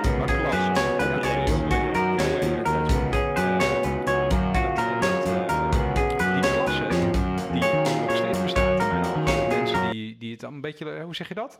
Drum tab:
HH |x-x-x-x-x-x-|x-x-x-x-x-x-|x-x-x-x-x-x-|x-x-x-x-x-x-|
SD |------o-----|------o-----|------o-----|------o-----|
FT |------------|------------|------------|------------|
BD |o-o---------|o-o---------|o-o---------|o-o---------|

HH |x-x-x-x-x---|x-x-x-x-x-x-|x-x-x-x-x-x-|
SD |------o---o-|------o-----|------o-----|
FT |-----------o|------------|------------|
BD |o-o---------|o-----------|o-----o-----|